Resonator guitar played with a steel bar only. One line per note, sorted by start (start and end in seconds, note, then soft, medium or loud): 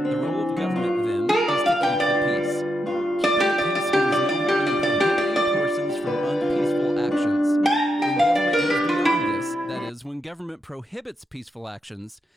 0.00 0.19 F#4 medium
1.29 1.46 A#4 medium
1.48 1.64 D5 medium
1.66 1.82 F5 medium
1.83 1.99 G5 medium
2.00 2.51 D5 medium
3.24 3.40 D5 medium
3.40 3.58 G4 loud
3.58 3.74 D5 medium
3.75 3.93 D5 medium
3.93 4.10 G4 medium
4.12 4.28 D5 medium
4.29 4.46 D5 medium
4.48 4.65 G4 medium
4.67 4.82 D5 medium
4.83 5.00 D5 medium
5.00 5.17 G4 medium
5.18 5.35 D5 medium
5.36 6.90 D5 medium
7.66 7.99 A#5 loud
8.02 8.18 G5 medium
8.19 8.36 F5 medium
8.35 8.52 D5 medium
8.53 8.70 A#4 medium
8.70 8.87 G4 medium
8.89 9.05 F4 medium
9.05 9.90 E4 loud